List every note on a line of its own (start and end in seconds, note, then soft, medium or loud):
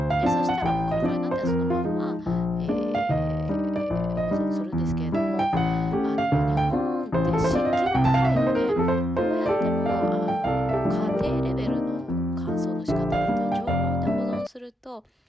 0.00 0.18 D2 medium
0.10 0.23 F5 medium
0.23 0.50 F3 medium
0.23 0.50 C4 medium
0.23 0.51 D4 medium
0.23 0.50 A5 loud
0.49 0.62 F#5 loud
0.62 0.98 A1 medium
0.62 0.90 G5 loud
0.91 1.04 D#5 medium
1.02 1.31 F3 medium
1.02 1.31 C4 soft
1.02 1.31 D4 medium
1.02 1.30 D5 medium
1.31 1.45 C5 medium
1.43 1.79 F2 medium
1.47 1.71 A#4 medium
1.70 1.79 F4 medium
1.84 2.13 F3 medium
1.84 2.13 G#3 soft
1.84 2.13 D#4 medium
2.26 2.62 A#1 medium
2.68 2.96 G#3 medium
2.68 2.97 A#3 soft
2.68 2.97 D4 medium
2.68 2.95 D5 medium
2.95 3.09 F5 medium
3.09 3.45 D#2 medium
3.09 3.74 D#5 medium
3.49 3.78 G3 medium
3.49 3.78 D4 soft
3.49 3.79 D#4 medium
3.76 4.14 D5 medium
3.90 4.26 A#1 medium
4.17 4.31 D#5 medium
4.31 4.59 G3 medium
4.31 4.60 D4 medium
4.31 4.60 D#4 medium
4.73 5.07 E2 medium
5.12 5.40 G3 medium
5.12 5.40 D4 medium
5.12 5.40 E4 medium
5.12 5.39 E5 medium
5.39 5.53 G5 loud
5.53 5.88 A1 medium
5.53 6.17 F#5 medium
5.92 6.20 A3 medium
5.92 6.20 C#4 medium
5.92 6.20 G4 medium
6.18 6.55 F5 loud
6.32 6.67 D2 medium
6.32 6.67 D3 medium
6.57 6.66 G5 loud
6.72 7.00 C4 medium
6.72 7.00 D4 medium
6.72 7.00 F4 medium
7.12 7.48 A1 medium
7.12 7.27 C5 medium
7.25 7.38 F4 soft
7.33 7.43 A4 medium
7.44 7.52 C5 medium
7.52 7.81 C4 medium
7.52 7.81 D4 medium
7.52 7.81 F4 medium
7.52 7.67 D5 loud
7.65 7.79 D#5 medium
7.73 7.83 F5 loud
7.86 7.94 F#5 medium
7.94 8.30 C2 medium
7.94 8.30 C3 medium
7.94 8.08 G5 medium
8.05 8.19 A5 loud
8.14 8.24 F5 loud
8.25 8.33 E5 loud
8.35 8.63 A#3 medium
8.35 8.64 C4 medium
8.35 8.64 D#4 medium
8.35 8.49 D#5 loud
8.47 8.61 C5 medium
8.55 8.66 A#4 loud
8.69 8.76 G#4 medium
8.76 9.13 F2 medium
8.76 8.91 A4 medium
8.88 8.97 C5 medium
9.17 9.47 A3 medium
9.17 9.47 D#4 medium
9.17 9.47 F4 medium
9.17 9.46 C5 medium
9.46 10.26 G4 medium
9.46 9.88 A4 medium
9.46 9.84 D5 loud
9.60 9.96 F2 medium
9.60 9.96 A3 medium
9.86 10.46 A4 medium
9.86 10.45 D5 medium
9.86 10.30 F5 medium
10.02 10.30 F3 soft
10.02 10.31 G3 soft
10.02 10.31 A3 soft
10.02 10.31 D4 medium
10.28 10.44 G5 medium
10.44 10.80 C2 medium
10.44 10.72 A4 medium
10.44 11.07 D5 medium
10.44 10.72 F5 medium
10.69 11.12 E5 medium
10.73 11.12 G4 medium
10.73 11.24 A4 medium
10.85 11.13 F3 soft
10.85 11.13 G3 soft
10.85 11.14 A3 soft
10.85 11.14 D4 medium
11.09 12.28 D5 medium
11.13 12.30 G4 medium
11.13 12.04 A#4 medium
11.25 11.61 C2 medium
11.66 11.95 A#3 medium
11.66 11.95 C4 soft
11.66 11.95 D4 soft
11.66 11.95 D#4 medium
12.08 12.43 F2 medium
12.47 12.75 F3 soft
12.47 12.75 A3 soft
12.47 12.75 D#4 medium
12.88 13.22 A#1 medium
12.88 13.23 D3 medium
12.88 13.64 G4 medium
12.88 13.15 E5 medium
13.12 13.68 D5 medium
13.12 13.54 F5 medium
13.28 13.55 G3 medium
13.28 13.55 A#3 soft
13.28 13.55 D4 medium
13.52 13.57 G5 medium
13.67 14.02 F1 medium
13.67 14.02 F2 medium
13.67 14.31 D5 medium
13.67 14.04 F5 medium
14.06 14.34 G3 medium
14.06 14.35 A#3 medium
14.06 14.35 D4 medium
14.06 14.34 E5 medium
14.33 14.46 D5 medium